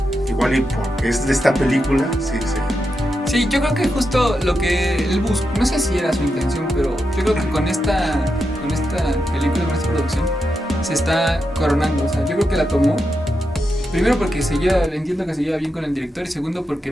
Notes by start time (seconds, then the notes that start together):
Already playing: G3 B3 D4 G4
0.13 G1, closed hi-hat
0.27 G1, closed hi-hat
0.41 G1, snare, closed hi-hat
0.56 closed hi-hat
0.70 G1, closed hi-hat, mid tom
0.84 closed hi-hat
0.98 G1 F#4, kick, closed hi-hat
1.13 closed hi-hat
1.27 G1, closed hi-hat
1.41 closed hi-hat
1.55 G1 E4, snare, closed hi-hat
1.70 closed hi-hat
1.84 G1, closed hi-hat
1.98 closed hi-hat
2.13 G1, kick, closed hi-hat
2.27 closed hi-hat
2.41 G1, closed hi-hat
2.55 G1, closed hi-hat
2.70 G1 D4, snare, closed hi-hat
2.84 closed hi-hat
2.98 G1, closed hi-hat, mid tom
3.13 closed hi-hat
3.27 G1, kick, closed hi-hat
3.41 snare, closed hi-hat
3.56 G1, closed hi-hat
3.70 closed hi-hat, mid tom
3.84 G1, snare, closed hi-hat
3.99 closed hi-hat
4.13 G1, closed hi-hat, mid tom
4.27 closed hi-hat
4.41 C2 G3 C4 D#4 G4, kick, closed hi-hat
4.56 closed hi-hat
4.70 C2, closed hi-hat
4.84 C2, closed hi-hat
4.98 C2, snare, closed hi-hat
5.13 closed hi-hat
5.27 C2, closed hi-hat, mid tom
5.41 closed hi-hat
5.55 C2 G4, kick, closed hi-hat
5.70 closed hi-hat
5.84 C2, closed hi-hat
5.98 closed hi-hat
6.12 C2 F4, snare, closed hi-hat
6.27 closed hi-hat
6.41 C2, closed hi-hat
6.55 closed hi-hat
6.69 C2 A#3, kick, closed hi-hat
6.84 closed hi-hat
6.98 C2, closed hi-hat
7.13 C2, closed hi-hat
7.27 C2 D#4, snare, closed hi-hat
7.41 closed hi-hat
7.56 C2, closed hi-hat, mid tom
7.70 closed hi-hat
7.84 C2, kick, closed hi-hat
7.98 snare, closed hi-hat
8.13 C2, closed hi-hat
8.27 closed hi-hat, mid tom
8.41 C2, snare, closed hi-hat
8.55 closed hi-hat
8.70 C2, closed hi-hat, mid tom
8.84 closed hi-hat
8.98 D#2 A#4, kick, closed hi-hat
9.13 closed hi-hat
9.27 D#2, closed hi-hat
9.41 D#2, closed hi-hat
9.55 D#2, snare, closed hi-hat
9.70 closed hi-hat
9.84 D#2, closed hi-hat, mid tom
9.98 closed hi-hat
10.12 D#2 C5, kick, closed hi-hat
10.27 closed hi-hat
10.41 D#2, closed hi-hat
10.56 closed hi-hat
10.70 D#2 C#5, snare, closed hi-hat
10.84 closed hi-hat
10.99 D#2, closed hi-hat
11.13 closed hi-hat
11.27 D#2, kick, closed hi-hat
11.41 closed hi-hat
11.56 D#2, closed hi-hat
11.70 D#2, closed hi-hat
11.84 D#2 D#5, snare, closed hi-hat
11.98 closed hi-hat
12.13 D#2, closed hi-hat, mid tom
12.27 closed hi-hat
12.41 D#2, kick, closed hi-hat
12.55 snare, closed hi-hat
12.70 D#2, closed hi-hat
12.84 closed hi-hat, mid tom
12.98 D#2, snare, closed hi-hat
13.13 closed hi-hat
13.27 D#2, closed hi-hat, mid tom
13.41 closed hi-hat
13.56 F1 G#3 C4 F4 G#4, kick, closed hi-hat, crash
13.70 closed hi-hat
13.84 F1, closed hi-hat
13.98 F1, closed hi-hat
14.13 F1, snare, closed hi-hat
14.27 closed hi-hat
14.41 F1, closed hi-hat, mid tom
14.56 closed hi-hat
14.70 F1 G#4, kick, closed hi-hat